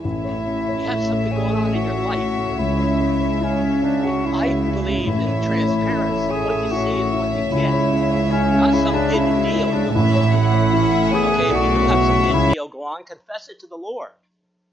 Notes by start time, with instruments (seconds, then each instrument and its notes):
0.01 felt piano A1, double bass section A1, cello section A2, viola section A3, french horn section A3 C#4, clarinet E4, violin section C#5 E5, flute E5
0.25 felt piano C#5
0.47 felt piano A3
0.69 felt piano C#5
0.89 felt piano E4
1.11 felt piano A3
1.31 clarinet G#4, felt piano C#5, flute G#5
1.52 felt piano A4
1.74 felt piano E4, clarinet F#4, flute F#5
1.96 felt piano F#4
2.17 felt piano E4
2.38 felt piano A3
2.57 double bass section C#2, felt piano C#2, cello section C#3, french horn section G#3, viola section G#3, clarinet E4, flute E5
2.79 felt piano C#5
3.00 felt piano G#3
3.21 felt piano C#5
3.41 clarinet C#4, felt piano E4, flute C#5
3.63 felt piano G#3
3.83 clarinet D4, felt piano C#5, flute D5
4.03 clarinet F#4, felt piano G#4, flute F#5
4.25 felt piano E4, clarinet E4, flute E5
4.46 felt piano F#4
4.67 felt piano E4
4.87 felt piano G#3
5.05 felt piano A1, double bass section A1, cello section A2, french horn section A3 C#4, viola section A3, clarinet E4, violin section C#5 E5, flute E5
5.27 felt piano C#5
5.49 felt piano A3
5.68 felt piano C#5
5.89 felt piano E4
6.09 felt piano A3
6.29 clarinet G#4, felt piano C#5, flute G#5
6.50 felt piano A4
6.71 felt piano E4, clarinet F#4, flute F#5
6.91 felt piano F#4
7.13 felt piano E4
7.33 felt piano A3
7.51 double bass section C#2, felt piano C#2, cello section C#3, french horn section G#3, viola section G#3, clarinet E4, flute E5
7.73 felt piano C#5
7.92 felt piano G#3
8.11 felt piano C#5
8.31 clarinet C#4, felt piano E4, flute C#5
8.53 felt piano G#3
8.73 clarinet E4, felt piano C#5, flute E5
8.94 clarinet D4, felt piano G#4, flute D5
9.14 clarinet E4, felt piano E4, flute E5
9.36 felt piano F#4
9.55 felt piano E4
9.73 felt piano G#3, clarinet D4, flute D5
9.93 double bass section A1, felt piano A1, cello section A2, french horn section C#3 A3, viola section A3, clarinet E4, violin section C#5 E5, flute E5
10.15 felt piano C#5
10.33 felt piano A3, violin section F#5
10.53 felt piano C#5
10.72 viola section C#4, felt piano E4, violin section E5
10.91 felt piano A3
11.11 viola section B3, clarinet G#4, felt piano C#5, flute G#5
11.32 felt piano A4
11.50 double bass section B1, cello section B2, viola section A3, felt piano E4, violin section D5 E5, flute F#5
11.55 clarinet F#4
11.72 felt piano F#4
11.91 felt piano E4, violin section C#5
12.12 felt piano A3
12.30 felt piano C#2, double bass section C#2, cello section C#3, viola section G#3, french horn section G#3, clarinet E4, flute E5